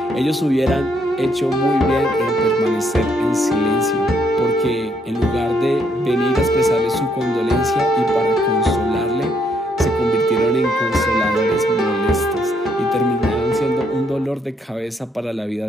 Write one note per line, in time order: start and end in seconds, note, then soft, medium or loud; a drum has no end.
0.00 0.39 F4 medium
0.00 0.66 F4 medium
0.00 1.51 G4 medium
0.00 0.58 A4 medium
0.00 0.29 C5 medium
0.10 frame drum medium
0.66 1.53 F4 medium
0.66 2.66 F4 medium
0.66 frame drum medium
0.95 frame drum soft
1.24 frame drum medium
1.52 3.51 G4 medium
1.52 1.80 G4 medium
1.52 frame drum soft
1.81 1.91 A4 medium
1.81 frame drum medium
1.90 1.99 C5 medium
1.97 2.06 A4 medium
2.05 2.14 C5 medium
2.09 2.22 A4 medium
2.09 frame drum soft
2.21 2.29 C5 medium
2.28 2.66 A4 loud
2.28 4.08 A4 medium
2.38 frame drum medium
2.65 2.92 F4 medium
2.65 2.94 F4 medium
2.93 3.52 F4 medium
2.93 3.08 F4 medium
2.93 frame drum medium
3.02 5.82 D4 medium
3.09 5.21 F4 medium
3.23 frame drum soft
3.51 4.09 G4 medium
3.51 5.15 G4 medium
3.51 frame drum medium
3.81 frame drum soft
4.08 4.93 A4 medium
4.08 6.27 A4 medium
4.08 frame drum medium
4.37 frame drum soft
4.65 frame drum medium
4.94 frame drum soft
5.15 6.78 G4 soft
5.22 7.20 F4 medium
5.22 6.11 F4 medium
5.22 frame drum medium
5.52 frame drum soft
5.80 frame drum medium
6.09 6.37 G4 medium
6.09 frame drum soft
6.35 7.79 A4 medium
6.35 6.93 A4 loud
6.35 frame drum medium
6.65 frame drum soft
6.78 7.49 G4 medium
6.94 frame drum medium
7.21 8.64 F4 medium
7.21 7.53 F4 medium
7.21 frame drum soft
7.50 8.36 G4 medium
7.50 7.81 G4 medium
7.50 frame drum medium
7.79 8.07 A4 medium
7.79 frame drum soft
8.07 8.39 A4 medium
8.07 9.77 A4 medium
8.07 frame drum medium
8.36 9.21 G4 medium
8.36 8.66 G4 medium
8.36 frame drum soft
8.65 9.51 F4 medium
8.65 11.17 F4 medium
8.65 frame drum medium
8.95 frame drum medium
9.22 11.57 G4 medium
9.22 frame drum medium
9.52 frame drum soft
9.78 11.36 A4 medium
9.78 10.66 A4 medium
9.78 frame drum medium
10.08 frame drum soft
10.37 frame drum medium
10.64 10.91 C5 loud
10.64 frame drum soft
10.92 11.36 C5 medium
10.92 12.90 C5 medium
10.92 frame drum medium
11.23 frame drum medium
11.35 11.80 A4 medium
11.35 13.22 A4 medium
11.52 frame drum medium
11.78 12.37 G4 medium
11.78 12.66 G4 medium
11.78 frame drum soft
12.08 frame drum medium
12.36 12.67 F4 medium
12.36 14.26 F4 medium
12.36 frame drum soft
12.65 13.21 G4 medium
12.65 14.26 G4 medium
12.65 frame drum medium
12.94 frame drum soft
13.21 14.04 A4 medium
13.21 14.26 A4 medium
13.21 frame drum medium
13.52 frame drum medium
13.81 frame drum medium
14.10 frame drum soft